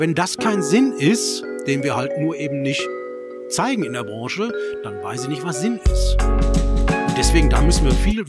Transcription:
Already playing: tine electric piano A3 C#4 F#4 G#5, synth bell F#4 A4
0.39 tine electric piano B3 D4 F#4, synth bell F#4, vibraphone G#4
0.45 tine electric piano G#4
1.43 synth bell G#4, vibraphone B4
1.80 vibraphone C#5
2.10 synth bell C#5
2.79 synth bell F#4, vibraphone B4
3.82 synth bell G#4
4.49 synth bell G#4, swell
4.54 vibraphone G#4
5.18 synth bell F#4
5.23 vibraphone F#4
5.54 vibraphone D5
5.86 sub bass F#1, synth bell F#4, vibraphone C#5, kick, closed hi-hat, darbuka tek
6.19 tine electric piano A3 C#4 F#4 G#4, closed hi-hat, darbuka tek
6.39 snare, darbuka tek
6.54 snare, closed hi-hat, darbuka tek
6.76 snare
6.88 tine electric piano A3 C#4 F#4, synth bell A4, snare, closed hi-hat, darbuka tek
6.93 tine electric piano G#5
7.08 snare, closed hi-hat, darbuka tek
7.22 sub bass G#1, vibraphone B4, closed hi-hat, darbuka tek
7.42 closed hi-hat
7.55 synth bell C#5, closed hi-hat, darbuka tek
7.76 sub bass F#1, snare, darbuka tek
7.90 snare, closed hi-hat, darbuka tek

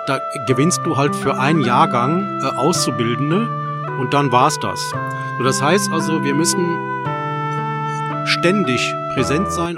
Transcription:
Already playing: harp A3 A4 D5 E5 F#5, bagpipes E5
0.48 harp C3, bagpipes D5
1.07 harp G3
1.22 bagpipes F#5
1.26 bagpipes E5
1.38 bagpipes D5
1.46 bagpipes C5
1.55 bagpipes D5
1.63 harp C4, bagpipes E5 F#5
2.19 harp E4
2.74 harp D3, bagpipes D5
3.31 harp A3
3.84 harp F#4, bagpipes E5
3.88 bagpipes B4
4.41 harp A4
4.93 harp C3, bagpipes C5 D5
5.46 harp G3
5.98 harp E4, bagpipes B4
6.53 harp G4
7.05 harp D3, bagpipes A4
7.57 harp A3
8.10 harp D4, bagpipes E5
8.64 harp F#4
9.17 harp E2, bagpipes D5
9.24 bagpipes E5
9.30 bagpipes D5

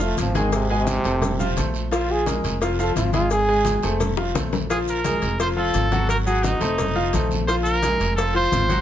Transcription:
Already playing: upright bass F1
0.00 grand piano F3 F4 F5, trombone A3, high conga, maracas
0.17 upright bass G#1, trombone F3, cowbell, high conga, short guiro, maracas
0.35 trombone D#3, grand piano G#3 G#4 G#5, cowbell, high conga, short guiro, maracas
0.52 trombone C3, cowbell, high conga, long guiro, maracas
0.69 trombone C3, grand piano G#3 G#4 G#5, high conga
0.87 cowbell, high conga, short guiro, maracas
1.04 upright bass F1, grand piano A3 A4 C5, cowbell, high conga, short guiro, maracas
1.21 cowbell, high conga, low conga, long guiro, maracas
1.39 grand piano F3 F4 F5, high conga, low conga, maracas
1.56 upright bass A#1, grand piano A3 A4 C5, cowbell, high conga, short guiro, maracas
1.74 short guiro, maracas
1.91 grand piano F3 F4 F5, trombone F4, cowbell, high conga, long guiro, maracas
2.09 trombone G#4, high conga
2.26 grand piano G#3 G#4 A#4, cowbell, high conga, short guiro, maracas
2.44 upright bass F1, cowbell, high conga, short guiro, maracas
2.61 grand piano F3 F4 F5, cowbell, high conga, long guiro, maracas
2.78 grand piano F3 F4 F5, trombone A4, high conga, maracas
2.96 upright bass G#1, trombone F4, cowbell, high conga, short guiro, maracas
3.13 grand piano G#3 G#4 G#5, trombone F4, cowbell, high conga, short guiro, maracas
3.31 trombone G#4, cowbell, high conga, long guiro, maracas
3.48 grand piano G#3 G#4 G#5, high conga
3.65 cowbell, high conga, short guiro, maracas
3.83 upright bass F1, grand piano A3 A4 C5, cowbell, high conga, short guiro, maracas
4.00 cowbell, high conga, low conga, long guiro, maracas
4.17 grand piano F3 F4 F5, high bongo, high conga
4.34 upright bass A#1, grand piano A3 A4 C5, cowbell, low bongo, high conga, short guiro, maracas
4.52 low bongo, high conga, short guiro, maracas
4.70 grand piano F3 F4 F5, trumpet G#4, cowbell, high conga, long guiro, maracas
4.87 trumpet A#4, high conga, maracas
5.04 grand piano G#3 G#4 A#4, cowbell, high conga, short guiro, maracas
5.22 upright bass F1, cowbell, high conga, short guiro, maracas
5.39 grand piano F3 F4 F5, trumpet C5, cowbell, high conga, long guiro, maracas
5.57 grand piano F3 F4 F5, trumpet A4, high conga
5.74 upright bass G#1, cowbell, high conga, short guiro, maracas
5.91 grand piano F#3 F#4 F#5, cowbell, high conga, short guiro, maracas
6.09 trumpet A#4, cowbell, high conga, long guiro, maracas
6.26 grand piano F#3 F#4 F#5, trumpet G#4, high conga, maracas
6.43 trumpet D#4, cowbell, high conga, short guiro, maracas
6.60 upright bass F1, grand piano A3 A4 C5, cowbell, high conga, short guiro, maracas
6.78 cowbell, high conga, low conga, long guiro, maracas
6.95 grand piano F3 F4 F5, high conga
7.13 upright bass A#1, grand piano A3 A4 C5, cowbell, high conga, short guiro, maracas
7.31 high conga, short guiro, maracas
7.47 grand piano F3 F4 F5, trumpet C5, cowbell, high conga, long guiro, maracas
7.64 trumpet A#4, high conga, maracas
7.82 grand piano G#3 G#4 A#4, cowbell, high conga, short guiro, maracas
8.00 upright bass F1, cowbell, high conga, short guiro, maracas
8.16 grand piano F3 F4 F5, trumpet A4, cowbell, high conga, long guiro, maracas
8.34 grand piano F3 F4 F5, trumpet C5, high conga
8.52 upright bass G#1, cowbell, high conga, short guiro, maracas
8.69 grand piano F#3 F#4 F#5, cowbell, high conga, short guiro, maracas

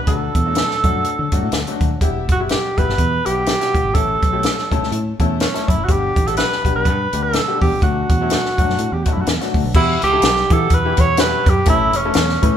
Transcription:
0.07 fingered electric bass D2, upright piano F#3 A3 D4 F#4, tenor saxophone A4, kick, closed hi-hat
0.35 fingered electric bass E2, kick, closed hi-hat
0.46 upright piano F#3 A3 D4 A4
0.55 snare, closed hi-hat
0.71 snare
0.83 fingered electric bass F#2, upright piano F#3 A3 D4 F#4, kick, closed hi-hat
0.95 fingered electric bass F#2
1.04 closed hi-hat
1.19 fingered electric bass D3
1.32 fingered electric bass G2, upright piano F#3 A3 D4 F#4, kick, closed hi-hat
1.43 fingered electric bass A2
1.52 fingered electric bass D2, snare, closed hi-hat
1.67 upright piano F#3 A3 D4 F#4, closed hi-hat
1.81 fingered electric bass D#2, kick, closed hi-hat
2.01 fingered electric bass E1, upright piano G3 B3 E4 G4, kick, closed hi-hat
2.29 fingered electric bass F#1, tenor saxophone F#4, kick, closed hi-hat
2.40 upright piano G3 B3 E4 G4
2.49 tenor saxophone G4, snare, closed hi-hat
2.77 fingered electric bass G1, upright piano G3 B3 E4 G4, tenor saxophone B4, kick, closed hi-hat
2.88 fingered electric bass G1, snare
2.98 fingered electric bass E2, kick, closed hi-hat
3.25 fingered electric bass B1, upright piano G3 B3 E4 G4, tenor saxophone G4, closed hi-hat
3.46 snare, closed hi-hat
3.60 upright piano G3 B3 E4 F#4, snare, closed hi-hat
3.75 fingered electric bass C#2, kick, closed hi-hat
3.85 fingered electric bass G#1
3.93 fingered electric bass A1, upright piano A3 C#4 E4 A4, tenor saxophone A4, kick, closed hi-hat
4.22 fingered electric bass B1, kick, closed hi-hat
4.33 upright piano A3 C#4 E4 G4
4.43 snare, closed hi-hat
4.58 snare
4.71 fingered electric bass C#2, upright piano A3 C#4 E4 A4, kick, closed hi-hat
4.81 fingered electric bass C#2, snare
4.91 fingered electric bass A2, closed hi-hat
5.19 fingered electric bass E2, upright piano A3 C#4 E4 A4, kick, closed hi-hat
5.40 tenor saxophone C#4, snare, closed hi-hat
5.54 upright piano A3 C#4 E4 A4, snare, closed hi-hat
5.68 fingered electric bass F#2, tenor saxophone E4, kick, closed hi-hat
5.78 fingered electric bass F#1
5.85 upright piano G3 B3 D4 G4, tenor saxophone F#4, kick, closed hi-hat
5.89 fingered electric bass G1, tenor saxophone G4
6.16 fingered electric bass A1, kick, closed hi-hat
6.27 upright piano G3 B3 D4 G4, tenor saxophone A4, closed hi-hat
6.37 tenor saxophone B4, snare, closed hi-hat
6.52 snare
6.65 fingered electric bass B1, upright piano G3 B3 D4 G4, kick, closed hi-hat
6.76 fingered electric bass B1, tenor saxophone B4
6.85 fingered electric bass G2, kick, closed hi-hat
7.13 fingered electric bass D2, upright piano G3 B3 D4 G4, closed hi-hat
7.23 tenor saxophone A4
7.33 snare, closed hi-hat
7.48 upright piano G3 B3 D4 G4
7.61 fingered electric bass E2, tenor saxophone G4, kick, open hi-hat
7.72 fingered electric bass C#2
7.82 fingered electric bass D2, upright piano F#3 A3 D4 F#4, tenor saxophone F#4, kick, closed hi-hat
8.10 fingered electric bass E2, kick, closed hi-hat
8.21 upright piano F#3 A3 D4 E4
8.30 snare, closed hi-hat
8.45 snare
8.58 fingered electric bass F#2, upright piano F#3 A3 D4 F#4, kick, closed hi-hat
8.69 fingered electric bass F#2, snare
8.78 fingered electric bass A2, closed hi-hat
8.92 fingered electric bass E2, tenor saxophone G4
9.04 upright piano F#3 A3 D4 A4, tenor saxophone F#4, kick, closed hi-hat
9.13 tenor saxophone E4
9.17 fingered electric bass F#2
9.21 tenor saxophone F#4
9.27 fingered electric bass E2, snare, closed hi-hat
9.40 upright piano F#3 A3 D4 F#4, snare, closed hi-hat
9.54 fingered electric bass D2, kick, open hi-hat
9.64 fingered electric bass B1
9.74 fingered electric bass E2, upright piano E3 G3 B3 E4 G4, tenor saxophone E4, kick, crash
10.02 fingered electric bass C#2, tenor saxophone G4, closed hi-hat
10.13 upright piano E3 G3 B3 E4 A4
10.22 fingered electric bass B1, snare, closed hi-hat
10.36 snare
10.50 fingered electric bass E3, upright piano E3 G3 B3 E4 G4, tenor saxophone A4, kick, closed hi-hat
10.70 fingered electric bass E2, kick, closed hi-hat
10.74 tenor saxophone B4
10.85 upright piano E3 G3 B3 E4 G4
10.97 fingered electric bass E2, tenor saxophone C#5, kick, closed hi-hat
11.17 upright piano E3 G3 B3 E4 G4, tenor saxophone B4, snare, closed hi-hat
11.46 fingered electric bass F#2, tenor saxophone G4, kick, closed hi-hat
11.65 fingered electric bass A1, upright piano E3 A3 C#4 E4 A4, tenor saxophone E4, kick, closed hi-hat
11.93 fingered electric bass E1, tenor saxophone C#4, closed hi-hat
12.05 upright piano E3 A3 C#4 E4 A4
12.13 fingered electric bass E2, snare, closed hi-hat
12.29 snare
12.42 fingered electric bass A2, upright piano E3 A3 C#4 E4 B4, kick, closed hi-hat

